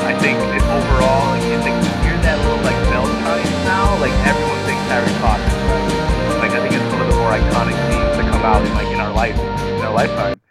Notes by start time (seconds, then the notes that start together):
Already playing: G2 C3 G3 G4 A#4 D#5 G5 C6
0.00 A#3 C4 D#4 A#4
0.18 A#2 C3 G3 A#3 C4 D#4 A#4, snare, open hi-hat, shaker
0.38 C2 C3 G3 A#3 C4 D#4 A#4 C5, open hi-hat, shaker
0.58 A#1 A#2 D3 F3 A#3 D4 A4 D5, kick, open hi-hat, shaker
0.62 F4 F5 A5 D6
0.78 A#1 A#2 D3 F3 A#3 D4 A4 C5, open hi-hat, shaker
0.91 kick
1.00 A#1 A#2 D3 F3 A#3 D4 A4 A#4, snare, open hi-hat, shaker
1.19 A#1 A#2 D3 F3 A#3 D4 A4, open hi-hat, shaker
1.40 A#1 A#2 D3 F3 A#3 D4 A4, open hi-hat, shaker
1.52 snare
1.59 A#1 A#2 D3 F3 A#3 D4 A4, open hi-hat, shaker
1.80 F2 A#2 D3 F3 A#3 D4 A4, snare, open hi-hat, shaker
2.02 A1 A#2 D3 F3 A#3 D4 A4, kick, open hi-hat, shaker
2.22 G1 G2 D3 G3 A#3 D4 G4 A4 G5, kick, crash, shaker
2.42 D2 G2 D3 G3 A#3 D4 A4 A#4, kick, open hi-hat, shaker
2.61 A#1 G2 D3 G3 A#3 D4 A4, snare, open hi-hat, shaker
2.67 A#4
2.81 F1 G2 D3 G3 A#3 D4 A4 C5, kick, open hi-hat, shaker
3.03 D2 G2 D3 G3 A#3 D4 A4 D5, open hi-hat, shaker
3.23 G2 D3 G3 A#3 D4 A4, open hi-hat, shaker
3.43 F2 G2 D3 G3 A#3 D4 A4, snare, open hi-hat, shaker
3.64 G1 G2 D3 G3 A#3 D4 A4 A#4, open hi-hat, shaker
3.82 G1 G2 D3 G3 A#3 D4 A4, kick, open hi-hat, shaker
3.87 D5
4.04 G1 G2 D3 G3 A#3 D4 A4 C5, open hi-hat
4.16 kick
4.24 G1 G2 D3 G3 A#3 D4 A4 A#4, snare, open hi-hat, shaker
4.44 G1 G2 D3 G3 A#3 D4 A4, open hi-hat, shaker
4.65 G1 G2 D3 G3 A#3 D4 A4, open hi-hat, shaker
4.77 snare
4.85 G1 G2 D3 G3 A#3 D4 A4, open hi-hat, shaker
5.06 D2 G2 D3 G3 A#3 D4 A4, snare, open hi-hat, shaker
5.26 B1 G2 D3 G3 A#3 D4 A4, kick, open hi-hat, shaker
5.46 C2 C3 G3 A#3 C4 D#4 A#4 C5, kick, open hi-hat, shaker
5.51 A#5
5.68 G2 C3 G3 A#3 C4 D#4 A#4, kick, open hi-hat, shaker
5.88 D#2 C3 G3 A#3 C4 D#4 A#4, snare, open hi-hat, shaker
6.08 A#1 C3 G3 A#3 C4 D#4 A#4 C5, kick, open hi-hat, shaker
6.29 G2 C3 G3 A#3 C4 D#4 A#4 D5, open hi-hat, shaker
6.40 snare
6.48 C3 G3 A#3 C4 D#4 A#4, open hi-hat, shaker
6.69 A#2 C3 G3 A#3 C4 D#4 A#4, snare, open hi-hat, shaker
6.90 A1 C3 G3 A#3 C4 D#4 A#4 C5, open hi-hat, shaker
7.10 A#1 A#2 D3 F3 A#3 D4 A4 A#4 F5 A5 D6, kick, open hi-hat, shaker
7.30 A#1 A#2 D3 F3 A#3 D4 A4 C5, open hi-hat, shaker
7.42 kick
7.51 A#1 A#2 D3 F3 A#3 D4 A4 D5, snare, open hi-hat, shaker
7.71 C#2 A#2 D3 F3 A#3 D4 A4, open hi-hat, shaker
7.92 D2 D3 F3 A3 C4 D4 F4 A4, kick, shaker
7.96 C5 D6
8.03 kick
8.12 D2 D3 F3 A3 C4 D4 A4, shaker
8.23 kick
8.33 A2 D3 F3 A3 C4 D4 A4 A#4, kick, shaker
8.53 D2 D3 F3 A3 C4 D4 A4, kick, shaker
8.57 C5
8.64 snare
8.73 G1 G2 D3 G3 A#3 D4 A#4, kick, crash
8.94 G3 A#3 D4, closed hi-hat
9.14 G1 D3 G3 A#3 D4, kick, snare, closed hi-hat
9.36 G1 A#4, kick, closed hi-hat
9.56 G1 G2 D3 G3 A#3 D4, closed hi-hat
9.75 G1 G3 A#3 D4, closed hi-hat
9.80 C5
9.96 B1 D3 G3 A#3 D4 D5, snare, closed hi-hat
10.17 C2 C3 G3 C4 D4, closed hi-hat